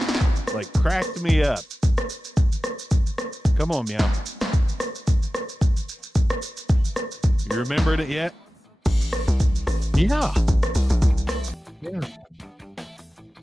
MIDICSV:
0, 0, Header, 1, 3, 480
1, 0, Start_track
1, 0, Tempo, 540541
1, 186, Time_signature, 4, 2, 24, 8
1, 10246, End_track
2, 0, Start_track
2, 0, Title_t, "Log drum bass"
2, 0, Program_c, 0, 39
2, 7866, Note_on_c, 0, 33, 108
2, 8222, Note_off_c, 0, 33, 0
2, 8238, Note_on_c, 0, 36, 95
2, 8571, Note_off_c, 0, 36, 0
2, 8586, Note_on_c, 0, 33, 102
2, 8816, Note_off_c, 0, 33, 0
2, 8826, Note_on_c, 0, 31, 107
2, 9182, Note_off_c, 0, 31, 0
2, 9198, Note_on_c, 0, 33, 92
2, 9301, Note_off_c, 0, 33, 0
2, 9307, Note_on_c, 0, 33, 105
2, 9536, Note_off_c, 0, 33, 0
2, 9548, Note_on_c, 0, 36, 95
2, 9673, Note_off_c, 0, 36, 0
2, 9680, Note_on_c, 0, 34, 93
2, 9782, Note_off_c, 0, 34, 0
2, 9786, Note_on_c, 0, 36, 104
2, 10159, Note_on_c, 0, 34, 98
2, 10172, Note_off_c, 0, 36, 0
2, 10246, Note_off_c, 0, 34, 0
2, 10246, End_track
3, 0, Start_track
3, 0, Title_t, "Drums"
3, 10, Note_on_c, 9, 38, 75
3, 72, Note_on_c, 9, 82, 52
3, 75, Note_off_c, 9, 38, 0
3, 75, Note_on_c, 9, 38, 97
3, 129, Note_off_c, 9, 38, 0
3, 129, Note_on_c, 9, 38, 87
3, 161, Note_off_c, 9, 82, 0
3, 183, Note_on_c, 9, 82, 70
3, 184, Note_on_c, 9, 36, 115
3, 218, Note_off_c, 9, 38, 0
3, 271, Note_off_c, 9, 82, 0
3, 273, Note_off_c, 9, 36, 0
3, 319, Note_on_c, 9, 82, 56
3, 408, Note_off_c, 9, 82, 0
3, 422, Note_on_c, 9, 37, 90
3, 424, Note_on_c, 9, 82, 85
3, 510, Note_off_c, 9, 37, 0
3, 513, Note_off_c, 9, 82, 0
3, 557, Note_on_c, 9, 82, 60
3, 645, Note_off_c, 9, 82, 0
3, 661, Note_on_c, 9, 82, 71
3, 666, Note_on_c, 9, 36, 90
3, 750, Note_off_c, 9, 82, 0
3, 755, Note_off_c, 9, 36, 0
3, 799, Note_on_c, 9, 82, 44
3, 887, Note_off_c, 9, 82, 0
3, 904, Note_on_c, 9, 37, 93
3, 909, Note_on_c, 9, 82, 85
3, 993, Note_off_c, 9, 37, 0
3, 998, Note_off_c, 9, 82, 0
3, 1032, Note_on_c, 9, 82, 48
3, 1121, Note_off_c, 9, 82, 0
3, 1144, Note_on_c, 9, 36, 110
3, 1148, Note_on_c, 9, 82, 73
3, 1233, Note_off_c, 9, 36, 0
3, 1236, Note_off_c, 9, 82, 0
3, 1277, Note_on_c, 9, 82, 45
3, 1365, Note_off_c, 9, 82, 0
3, 1388, Note_on_c, 9, 82, 70
3, 1477, Note_off_c, 9, 82, 0
3, 1514, Note_on_c, 9, 82, 54
3, 1603, Note_off_c, 9, 82, 0
3, 1623, Note_on_c, 9, 82, 70
3, 1625, Note_on_c, 9, 36, 98
3, 1712, Note_off_c, 9, 82, 0
3, 1714, Note_off_c, 9, 36, 0
3, 1753, Note_on_c, 9, 82, 52
3, 1757, Note_on_c, 9, 37, 93
3, 1842, Note_off_c, 9, 82, 0
3, 1846, Note_off_c, 9, 37, 0
3, 1862, Note_on_c, 9, 82, 91
3, 1950, Note_off_c, 9, 82, 0
3, 1994, Note_on_c, 9, 82, 50
3, 2082, Note_off_c, 9, 82, 0
3, 2103, Note_on_c, 9, 82, 69
3, 2104, Note_on_c, 9, 36, 119
3, 2192, Note_off_c, 9, 82, 0
3, 2193, Note_off_c, 9, 36, 0
3, 2239, Note_on_c, 9, 82, 57
3, 2328, Note_off_c, 9, 82, 0
3, 2342, Note_on_c, 9, 37, 88
3, 2345, Note_on_c, 9, 82, 81
3, 2431, Note_off_c, 9, 37, 0
3, 2434, Note_off_c, 9, 82, 0
3, 2477, Note_on_c, 9, 82, 61
3, 2566, Note_off_c, 9, 82, 0
3, 2583, Note_on_c, 9, 82, 72
3, 2587, Note_on_c, 9, 36, 95
3, 2672, Note_off_c, 9, 82, 0
3, 2675, Note_off_c, 9, 36, 0
3, 2721, Note_on_c, 9, 82, 45
3, 2809, Note_off_c, 9, 82, 0
3, 2826, Note_on_c, 9, 37, 95
3, 2831, Note_on_c, 9, 82, 81
3, 2915, Note_off_c, 9, 37, 0
3, 2920, Note_off_c, 9, 82, 0
3, 2954, Note_on_c, 9, 82, 51
3, 3042, Note_off_c, 9, 82, 0
3, 3064, Note_on_c, 9, 36, 111
3, 3067, Note_on_c, 9, 82, 71
3, 3153, Note_off_c, 9, 36, 0
3, 3156, Note_off_c, 9, 82, 0
3, 3199, Note_on_c, 9, 82, 50
3, 3287, Note_off_c, 9, 82, 0
3, 3309, Note_on_c, 9, 82, 71
3, 3397, Note_off_c, 9, 82, 0
3, 3434, Note_on_c, 9, 82, 53
3, 3523, Note_off_c, 9, 82, 0
3, 3544, Note_on_c, 9, 82, 70
3, 3546, Note_on_c, 9, 36, 94
3, 3546, Note_on_c, 9, 38, 76
3, 3633, Note_off_c, 9, 82, 0
3, 3634, Note_off_c, 9, 36, 0
3, 3635, Note_off_c, 9, 38, 0
3, 3673, Note_on_c, 9, 82, 50
3, 3762, Note_off_c, 9, 82, 0
3, 3783, Note_on_c, 9, 82, 90
3, 3871, Note_off_c, 9, 82, 0
3, 3915, Note_on_c, 9, 82, 51
3, 3919, Note_on_c, 9, 37, 89
3, 3919, Note_on_c, 9, 38, 64
3, 4004, Note_off_c, 9, 82, 0
3, 4008, Note_off_c, 9, 37, 0
3, 4008, Note_off_c, 9, 38, 0
3, 4025, Note_on_c, 9, 36, 116
3, 4025, Note_on_c, 9, 82, 70
3, 4113, Note_off_c, 9, 36, 0
3, 4114, Note_off_c, 9, 82, 0
3, 4161, Note_on_c, 9, 82, 56
3, 4250, Note_off_c, 9, 82, 0
3, 4264, Note_on_c, 9, 37, 92
3, 4266, Note_on_c, 9, 82, 81
3, 4352, Note_off_c, 9, 37, 0
3, 4355, Note_off_c, 9, 82, 0
3, 4398, Note_on_c, 9, 82, 59
3, 4487, Note_off_c, 9, 82, 0
3, 4503, Note_on_c, 9, 82, 68
3, 4507, Note_on_c, 9, 36, 96
3, 4592, Note_off_c, 9, 82, 0
3, 4595, Note_off_c, 9, 36, 0
3, 4641, Note_on_c, 9, 82, 45
3, 4730, Note_off_c, 9, 82, 0
3, 4747, Note_on_c, 9, 37, 93
3, 4752, Note_on_c, 9, 82, 84
3, 4835, Note_off_c, 9, 37, 0
3, 4840, Note_off_c, 9, 82, 0
3, 4875, Note_on_c, 9, 82, 50
3, 4964, Note_off_c, 9, 82, 0
3, 4985, Note_on_c, 9, 36, 109
3, 4989, Note_on_c, 9, 82, 69
3, 5074, Note_off_c, 9, 36, 0
3, 5078, Note_off_c, 9, 82, 0
3, 5120, Note_on_c, 9, 82, 49
3, 5208, Note_off_c, 9, 82, 0
3, 5230, Note_on_c, 9, 82, 68
3, 5318, Note_off_c, 9, 82, 0
3, 5355, Note_on_c, 9, 82, 53
3, 5444, Note_off_c, 9, 82, 0
3, 5464, Note_on_c, 9, 82, 73
3, 5465, Note_on_c, 9, 36, 98
3, 5552, Note_off_c, 9, 82, 0
3, 5554, Note_off_c, 9, 36, 0
3, 5594, Note_on_c, 9, 82, 48
3, 5598, Note_on_c, 9, 37, 94
3, 5682, Note_off_c, 9, 82, 0
3, 5686, Note_off_c, 9, 37, 0
3, 5703, Note_on_c, 9, 82, 92
3, 5792, Note_off_c, 9, 82, 0
3, 5833, Note_on_c, 9, 82, 53
3, 5922, Note_off_c, 9, 82, 0
3, 5943, Note_on_c, 9, 82, 70
3, 5944, Note_on_c, 9, 36, 118
3, 6032, Note_off_c, 9, 82, 0
3, 6033, Note_off_c, 9, 36, 0
3, 6080, Note_on_c, 9, 82, 56
3, 6169, Note_off_c, 9, 82, 0
3, 6183, Note_on_c, 9, 37, 88
3, 6185, Note_on_c, 9, 82, 82
3, 6271, Note_off_c, 9, 37, 0
3, 6274, Note_off_c, 9, 82, 0
3, 6318, Note_on_c, 9, 82, 59
3, 6406, Note_off_c, 9, 82, 0
3, 6421, Note_on_c, 9, 82, 70
3, 6426, Note_on_c, 9, 36, 94
3, 6510, Note_off_c, 9, 82, 0
3, 6515, Note_off_c, 9, 36, 0
3, 6560, Note_on_c, 9, 82, 44
3, 6649, Note_off_c, 9, 82, 0
3, 6665, Note_on_c, 9, 37, 90
3, 6670, Note_on_c, 9, 82, 87
3, 6754, Note_off_c, 9, 37, 0
3, 6759, Note_off_c, 9, 82, 0
3, 6793, Note_on_c, 9, 82, 47
3, 6882, Note_off_c, 9, 82, 0
3, 6906, Note_on_c, 9, 36, 103
3, 6906, Note_on_c, 9, 38, 87
3, 6994, Note_off_c, 9, 36, 0
3, 6995, Note_off_c, 9, 38, 0
3, 7866, Note_on_c, 9, 36, 118
3, 7866, Note_on_c, 9, 82, 73
3, 7867, Note_on_c, 9, 49, 103
3, 7954, Note_off_c, 9, 82, 0
3, 7955, Note_off_c, 9, 36, 0
3, 7955, Note_off_c, 9, 49, 0
3, 8002, Note_on_c, 9, 82, 58
3, 8090, Note_off_c, 9, 82, 0
3, 8105, Note_on_c, 9, 37, 95
3, 8108, Note_on_c, 9, 46, 51
3, 8108, Note_on_c, 9, 82, 86
3, 8194, Note_off_c, 9, 37, 0
3, 8197, Note_off_c, 9, 46, 0
3, 8197, Note_off_c, 9, 82, 0
3, 8241, Note_on_c, 9, 82, 62
3, 8330, Note_off_c, 9, 82, 0
3, 8346, Note_on_c, 9, 82, 73
3, 8349, Note_on_c, 9, 36, 98
3, 8435, Note_off_c, 9, 82, 0
3, 8437, Note_off_c, 9, 36, 0
3, 8484, Note_on_c, 9, 82, 47
3, 8573, Note_off_c, 9, 82, 0
3, 8589, Note_on_c, 9, 37, 96
3, 8595, Note_on_c, 9, 46, 49
3, 8595, Note_on_c, 9, 82, 85
3, 8678, Note_off_c, 9, 37, 0
3, 8683, Note_off_c, 9, 46, 0
3, 8683, Note_off_c, 9, 82, 0
3, 8718, Note_on_c, 9, 82, 53
3, 8807, Note_off_c, 9, 82, 0
3, 8826, Note_on_c, 9, 36, 121
3, 8832, Note_on_c, 9, 82, 72
3, 8915, Note_off_c, 9, 36, 0
3, 8920, Note_off_c, 9, 82, 0
3, 8961, Note_on_c, 9, 82, 49
3, 9050, Note_off_c, 9, 82, 0
3, 9071, Note_on_c, 9, 46, 43
3, 9071, Note_on_c, 9, 82, 71
3, 9160, Note_off_c, 9, 46, 0
3, 9160, Note_off_c, 9, 82, 0
3, 9196, Note_on_c, 9, 82, 55
3, 9285, Note_off_c, 9, 82, 0
3, 9306, Note_on_c, 9, 82, 77
3, 9308, Note_on_c, 9, 36, 99
3, 9395, Note_off_c, 9, 82, 0
3, 9397, Note_off_c, 9, 36, 0
3, 9437, Note_on_c, 9, 82, 51
3, 9440, Note_on_c, 9, 37, 94
3, 9525, Note_off_c, 9, 82, 0
3, 9529, Note_off_c, 9, 37, 0
3, 9545, Note_on_c, 9, 46, 55
3, 9545, Note_on_c, 9, 82, 97
3, 9634, Note_off_c, 9, 46, 0
3, 9634, Note_off_c, 9, 82, 0
3, 9676, Note_on_c, 9, 82, 56
3, 9765, Note_off_c, 9, 82, 0
3, 9786, Note_on_c, 9, 36, 121
3, 9786, Note_on_c, 9, 82, 76
3, 9875, Note_off_c, 9, 36, 0
3, 9875, Note_off_c, 9, 82, 0
3, 9923, Note_on_c, 9, 82, 56
3, 10012, Note_off_c, 9, 82, 0
3, 10024, Note_on_c, 9, 37, 96
3, 10027, Note_on_c, 9, 46, 51
3, 10027, Note_on_c, 9, 82, 83
3, 10113, Note_off_c, 9, 37, 0
3, 10116, Note_off_c, 9, 46, 0
3, 10116, Note_off_c, 9, 82, 0
3, 10159, Note_on_c, 9, 82, 63
3, 10246, Note_off_c, 9, 82, 0
3, 10246, End_track
0, 0, End_of_file